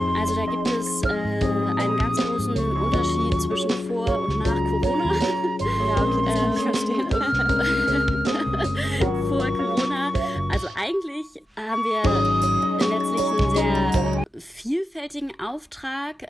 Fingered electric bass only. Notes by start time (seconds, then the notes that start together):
Already playing: F2
0.49 muted fingered electric bass stroke
1.04 muted fingered electric bass stroke
1.25 G#2
1.80 A#2
2.39 G#2
2.56 C#2
2.94 D#2
3.52 muted fingered electric bass stroke
4.08 muted fingered electric bass stroke
4.28 C#2
4.46 C#2
5.05 D#2
5.60 G#1
5.97 A#1
6.57 muted fingered electric bass stroke
7.12 muted fingered electric bass stroke
7.33 C2
7.88 C#2
8.46 C2
8.64 F#1
9.02 G#1
9.60 muted fingered electric bass stroke
10.15 muted fingered electric bass stroke
10.36 F#1
12.05 G#1
13.19 muted fingered electric bass stroke
13.40 C2
13.94 C#2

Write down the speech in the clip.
Also da gibt es äh, einen ganz großen Unterschied zwischen vor und nach Corona. Ja, okay, das kann ähm, ich verstehen. vor Corona, also eigentlich haben wir letztlich einen sehr vielfältigen Auftrag.